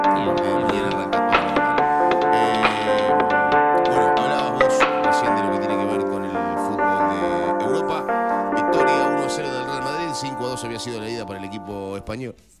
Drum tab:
HH |x-----------------x-----------------x-----------x-----------x-----------x---x---x---x-----------|x-----------------x-----x-----------------x-----x--x--x--x--------x-----------------x-----------|x-----------------x-----------------x-----------x-----------x-----------x-----------x-----------|------------------------------------------------------------------------------------------------|
CP |------------------------------------------------------------------------x-----------------------|------------------------------------------------x-----------------------------------------------|------------------------------------------------------------------------x-----------------------|------------------------------------------------------------------------------------------------|
SD |------------------------------------------------------------------------o-----------------------|------------------------------------------------o-----------------------------------------------|------------------------------------------------------------r-----------o-----------------------|------------------------------------------------------------------------------------------------|
BD |------------------------------------o-----------------------------------------------o-----------|o-----------------o-----------------------------------------------------------o-----------------|------------------------------------------------------------------------------------------------|------------------------------------------------------------------------------------------------|

HH |------------------------------------------------------------------------------------------------|------------------------------------------------------------------------------------------------|------------------------------------------------------------------------------------------------|
CP |------------------------------------------------------------------------------------------------|------------------------------------------------------------------------------------------------|------------------------------------------------------------------------------------------------|
SD |------------------------------------------------------------------------------------------------|------------------------------------------------------------------------------------------------|------------------------------------------------------------------------------------------------|
BD |------------------------------------------------------------------------------------------------|------------------------------------------------------------------------------------------------|------------------------------------------------------------------------------------------------|